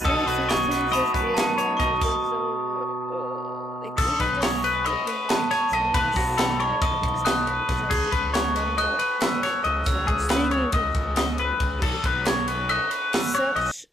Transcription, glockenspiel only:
\new Staff \with { instrumentName = "Glockenspiel" } { \time 9/8 \key b \mixolydian \tempo 4. = 92 dis'''4 cis'''4 b''4 a''4 cis'''8 | dis'''1 r8 | dis'''4 cis'''4 b''4 a''8 a''8 a''8 | b''4 b''8 cis'''8 dis'''4 fis'''4 r8 |
r4 cis'''4 fis'''4 e'''4. | e'''4 dis'''2 r4. | r4 cis'''4 fis'''4 e'''8 fis'''4 | }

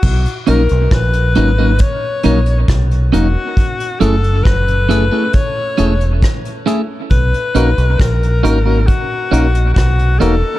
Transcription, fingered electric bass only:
\new Staff \with { instrumentName = "Fingered electric bass" } { \clef bass \time 4/4 \key b \major \tempo 4 = 68 b,,16 r16 ais,,16 b,,16 ais,,8 gis,,8 r8 ais,,8 b,,8 e,,16 r16 | r8 fis,,8 fis,,8. r8. e,,8 r4 | b,,16 r16 ais,,16 b,,16 ais,,8 gis,,8 r8 ais,,8 b,,8 e,,16 r16 | }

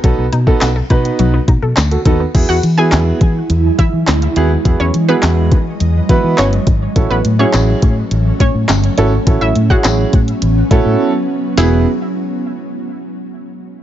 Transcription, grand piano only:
\new Staff \with { instrumentName = "Grand piano" } { \time 4/4 \key e \major \tempo 4 = 104 <b dis' fis' a'>16 r8 <b dis' fis' a'>16 r8 <b dis' fis' b'>8. r4 <fis' a'>16 <b dis' fis' a'>16 r16 | <b e' fis' gis'>16 r8 <b e' fis' gis'>4 r4. r16 <b e' fis' gis'>16 r16 | <b e' fis' gis'>16 r8 <b e' fis' gis'>8. r4 <b e' fis' b'>8. r8. | <cis' e' fis' a'>16 r8 <cis' e' fis' gis'>4 r4. r16 <cis' e' fis' a'>16 r16 |
<cis' e' fis' a'>16 r8 <cis' e' fis' gis'>8. r4 <cis' e' fis' a'>8. r8. | <b e' fis' gis'>8 r2. r8 | }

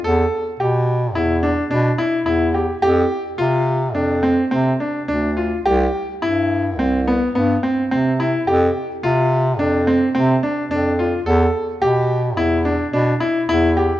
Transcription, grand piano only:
\new Staff \with { instrumentName = "Grand piano" } { \time 5/4 \key f \lydian \tempo 4 = 107 a'4 g'4 e'8 d'8 d'8 e'8 e'8 g'8 | g'4 f'4 d'8 c'8 c'8 d'8 d'8 f'8 | g'4 e'4 c'8 b8 b8 c'8 c'8 e'8 | g'4 f'4 d'8 c'8 c'8 d'8 d'8 f'8 |
a'4 g'4 e'8 d'8 d'8 e'8 e'8 g'8 | }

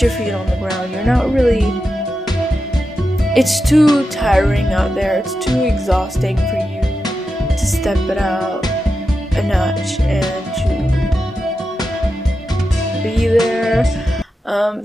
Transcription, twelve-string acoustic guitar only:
\new Staff \with { instrumentName = "Twelve-string acoustic guitar" } { \time 7/8 \key g \major \tempo 4 = 132 e'8 d'8 d'8 fis'8 e'8 d'8 e'8 | fis'8 e'8 fis'8 e'8 d'8 d'8 fis'8 | e'8 d'8 d'8 fis'8 e'8 d'8 e'8 | fis'8 e'8 fis'8 e'8 d'8 d'8 fis'8 |
e'8 d'8 d'8 fis'8 e'8 d'8 e'8 | fis'8 e'8 fis'8 e'8 d'8 d'8 e'8 | e'8 d'8 d'8 fis'8 e'8 d'8 e'8 | fis'8 e'8 fis'8 e'8 d'8 d'8 fis'8 |
e'8 d'8 d'8 fis'8 e'8 d'8 e'8 | }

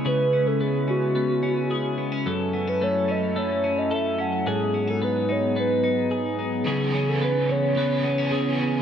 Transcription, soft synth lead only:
\new Staff \with { instrumentName = "Soft synth lead" } { \time 4/4 \key cis \minor \tempo 4 = 109 b'8. a'16 gis'8 fis'2 r8 | a'8. b'16 cis''8 dis''8 cis''8. dis''16 e''8 fis''8 | gis'8. a'16 b'8 cis''8 b'4. r8 | gis'8. a'16 b'8 cis''2 r8 | }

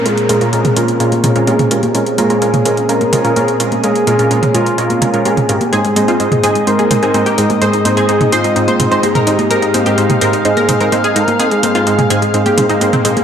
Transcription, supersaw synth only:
\new Staff \with { instrumentName = "Supersaw synth" } { \time 4/4 \key aes \major \tempo 4 = 127 <bes, aes des' f' bes'>16 r16 <bes, aes des' f' bes'>16 <bes, aes des' f' bes'>16 <bes, aes des' f' bes'>16 r16 <bes, aes des' f' bes'>16 r16 <bes, aes des' f' bes'>16 r16 <bes, aes des' f' bes'>16 <bes, aes des' f' bes'>16 <bes, aes des' f' bes'>16 r16 <bes, aes des' f' bes'>16 r16 | <bes, aes des' f' bes'>16 r16 <bes, aes des' f' bes'>16 <bes, aes des' f' bes'>16 <bes, aes des' f' bes'>16 r16 <bes, aes des' f' bes'>16 r16 <bes, aes des' f' bes'>16 r16 <bes, aes des' f' bes'>16 <bes, aes des' f' bes'>16 <bes, aes des' f' bes'>16 r16 <bes, aes des' f' bes'>16 r16 | <bes, aes des' f' bes'>16 r16 <bes, aes des' f' bes'>16 <bes, aes des' f' bes'>16 <bes, aes des' f' bes'>16 r16 <bes, aes des' f' bes'>16 r16 <bes, aes des' f' bes'>16 r16 <bes, aes des' f' bes'>16 <bes, aes des' f' bes'>16 <bes, aes des' f' bes'>16 r16 <aes, aes des' f' bes'>16 r16 | <aes, aes c' ees' c''>16 r16 <aes, aes c' ees' c''>16 <aes, aes c' ees' c''>16 <aes, aes c' ees' c''>16 r16 <aes, aes c' ees' c''>16 r16 <aes, aes c' ees' c''>16 r16 <aes, aes c' ees' c''>16 <aes, aes c' ees' c''>16 <aes, aes c' ees' c''>16 r16 <aes, aes c' ees' c''>16 r16 |
<aes, aes c' ees' c''>16 r16 <aes, aes c' ees' c''>16 <aes, aes c' ees' c''>16 <aes, aes c' ees' c''>16 r16 <aes, aes c' ees' c''>16 r16 <aes, aes c' ees' c''>16 r16 <aes, aes c' ees' c''>16 <aes, aes c' ees' c''>16 <aes, aes c' ees' c''>16 r16 <aes, aes c' ees' c''>16 r16 | <aes, aes c' ees' c''>16 r16 <aes, aes c' ees' c''>16 <aes, aes c' ees' c''>16 <aes, aes c' ees' c''>16 r16 <aes, aes c' ees' c''>16 r16 <aes, aes c' ees' c''>16 r16 <aes, aes c' ees' c''>16 <aes, aes c' ees' c''>16 <aes, aes c' ees' c''>16 r16 <aes, aes c' ees' c''>16 r16 | <aes, aes c' ees' c''>16 r16 <aes, aes c' ees' c''>16 <aes, aes c' ees' c''>16 <aes, aes c' ees' c''>16 r16 <aes, aes c' ees' c''>16 r16 <aes, aes c' ees' c''>16 r16 <aes, aes c' ees' c''>16 <aes, aes c' ees' c''>16 <aes, aes c' ees' c''>16 r16 <bes, aes c' ees' c''>16 r16 | }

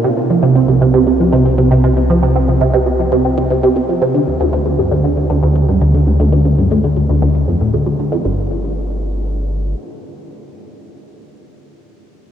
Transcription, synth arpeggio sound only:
\new Staff \with { instrumentName = "Synth arpeggio sound" } { \clef bass \time 4/4 \key c \dorian \tempo 4 = 117 c16 c16 f16 c16 c'16 c16 c16 c16 c16 f16 c16 c'16 c16 c16 c16 c16 | f16 c16 c'16 c16 c16 c16 c16 f16 c16 c'16 c16 c16 c16 c16 f16 c16 | d16 d,16 d,16 d,16 d,16 g,16 d,16 d16 d,16 d,16 d,16 d,16 g,16 d,16 d16 d,16 | d,16 d,16 d,16 g,16 d,16 d16 d,16 d,16 d,16 d,16 f,16 a,16 d,16 d,16 d16 f,16 |
g,8 r2. r8 | r1 | }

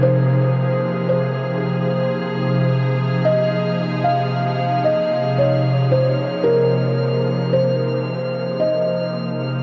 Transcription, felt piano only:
\new Staff \with { instrumentName = "Felt piano" } { \time 3/4 \key f \minor \tempo 4 = 56 c''4 c''4. r8 | ees''8. f''8. ees''8 des''8 c''8 | bes'4 c''4 ees''4 | }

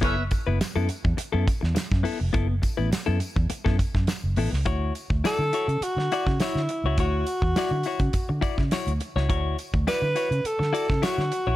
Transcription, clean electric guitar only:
\new Staff \with { instrumentName = "Clean electric guitar" } { \time 4/4 \key d \lydian \tempo 4 = 104 <b e' a'>16 r8 <b e' b'>16 r16 <b e' a'>16 r8. <b e' a'>16 r4 <b e' a'>16 r16 | <b e' a'>16 r8 <b e' b'>16 r16 <b e' a'>16 r8. <b e' a'>16 r4 <b e' a'>16 r16 | <e' fis' cis''>8 r8 <e' fis' d''>16 r16 <e' fis' cis''>16 r8. <e' fis' d''>16 r16 <e' fis' cis''>16 r8 <e' fis' cis''>16 | <e' fis' cis''>8 r8 <e' fis' d''>16 r16 <e' fis' cis''>16 r8. <e' fis' d''>16 r16 <e' fis' cis''>16 r8 <e' fis' cis''>16 |
<e' fis' cis''>8 r8 <e' fis' d''>16 r16 <e' fis' cis''>16 r8. <e' fis' d''>16 r16 <e' fis' cis''>16 r8 <e' fis' cis''>16 | }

